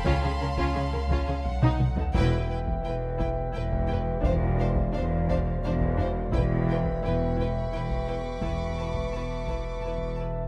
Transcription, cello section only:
X:1
M:3/4
L:1/16
Q:1/4=86
K:Dblyd
V:1 name="Cello section" clef=bass
D, D, D, D, D, D, D, D, z =B,, z B,, | [K:Ephr] E,,4 E,,4 E,,4 | E,,4 E,,4 E,,4 | E,,4 E,,4 E,,4 |
E,,4 E,,4 E,,4 |]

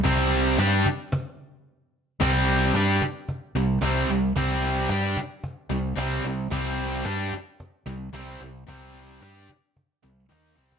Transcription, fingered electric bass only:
X:1
M:4/4
L:1/8
Q:1/4=111
K:Cm
V:1 name="Fingered electric bass" clef=bass
C,,2 G,, z4 z | C,,2 G,, z2 C,, C,, C,, | C,,2 G,, z2 C,, C,, C,, | C,,2 G,, z2 C,, C,, C,, |
C,,2 G,, z2 C,, E,, C,, |]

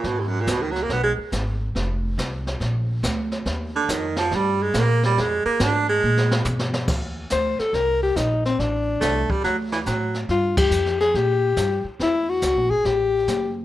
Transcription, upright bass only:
X:1
M:4/4
L:1/8
Q:"Swing" 1/4=140
K:Eb
V:1 name="Upright bass" clef=bass
A,,2 _D,,2 _C,, z A,,,2 | F,,,2 C,,2 B,,,2 D,,2 | E,,2 F,,2 G,,2 B,,2 | F,, z A,,2 B,,2 _C,2 |
E,,2 D,, z C,,2 B,,,2 | =A,,,2 C,, z D,,2 =A,,2 | G,,2 F,,2 B,,2 G,, z | _F,,2 (3_D,, B,,, A,,, =A,,,2 _G,,,2 |]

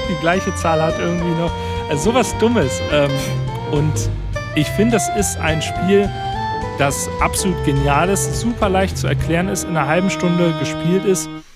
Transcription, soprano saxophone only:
X:1
M:4/4
L:1/8
Q:"Swing" 1/4=210
K:Eb
V:1 name="Soprano saxophone"
c2 d2 e2 d2 | B6 G B- | B2 c2 d c2 z | B4 z2 d _f- |
_f2 =f2 g2 =e f- | f2 g2 =a2 _c =c | _c3 =A4- A- | =A6 z2 |
E8- | E8 |]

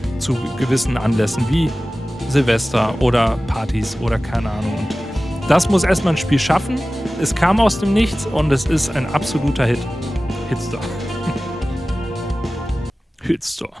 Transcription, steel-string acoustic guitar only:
X:1
M:4/4
L:1/8
Q:"Swing 16ths" 1/4=111
K:F
V:1 name="Steel-string acoustic guitar"
[G,,F,B,C]3 [F,B,C] [G,,F,B,C]4 | [C,G,B,E]2 [C,G,B,E]2 [C,G,B,E]4 | [F,,E,A,C]4 [F,,A,C]4 | [C,G,B,E]3 [G,B,E] [C,G,B,E]4 |
[G,,F,B,C]3 [F,B,C] [G,,F,B,C]4 | [G,,F,B,C]2 [G,,F,B,C] [F,B,C] [G,,F,B,C]4 |]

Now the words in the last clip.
zu gewissen Anlässen wie Silvester oder Partys oder keine Ahnung. Und das muss erstmal ein Spiel schaffen. Es kam aus dem Nichts und es ist ein absoluter Hit. Hitster. Hitster.